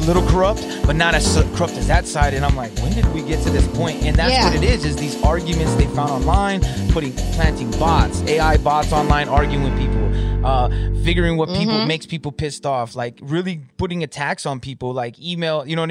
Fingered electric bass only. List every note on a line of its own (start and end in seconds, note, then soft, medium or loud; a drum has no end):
0.00 0.10 F1 loud
0.16 0.26 A1 loud
0.43 0.53 A1 loud
0.84 0.95 G1 loud
1.12 1.22 G1 medium
1.26 1.46 F2 loud
1.53 1.63 G2 loud
1.81 1.91 G1 loud
2.21 2.32 G2 medium
2.36 2.46 D2 loud
2.77 3.13 A#1 loud
3.32 3.42 A#1 medium
3.46 3.66 F2 loud
3.73 3.83 A#2 loud
3.87 muted fingered electric bass stroke soft
4.01 4.11 A#1 loud
4.15 4.51 A#1 loud
4.56 4.66 D2 loud
4.83 4.93 D2 loud
5.24 5.35 C2 loud
5.52 5.63 C2 medium
5.66 5.87 A#2 loud
5.94 6.04 C3 loud
6.21 6.31 C2 loud
6.62 6.73 C3 medium
6.76 6.86 G2 loud
7.17 7.53 F1 loud
7.72 7.83 F1 medium
7.86 8.07 D#2 loud
8.14 8.24 F2 loud
8.27 muted fingered electric bass stroke soft
8.41 8.51 F1 loud
8.82 8.93 F1 loud
9.37 11.26 G1 loud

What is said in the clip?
little corrupt, but not as corrupt as that side. And I'm like, when did we get to this point? And that's Yeah. what it is: is these arguments they found online, putting planting bots, AI bots online, arguing with people, uh, figuring what people Mm-hmm. makes people pissed off, like really putting attacks on people, like email, you know what